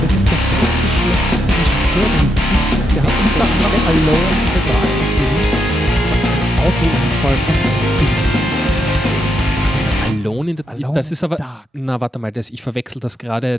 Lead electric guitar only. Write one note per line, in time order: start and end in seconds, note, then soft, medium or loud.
4.67 5.00 G4 medium
5.01 5.18 G#4 medium
5.19 5.36 G4 medium
5.36 6.38 G#4 medium
7.48 7.81 F4 medium
7.81 7.98 A#4 medium
8.01 8.17 F4 loud
8.18 9.19 C5 loud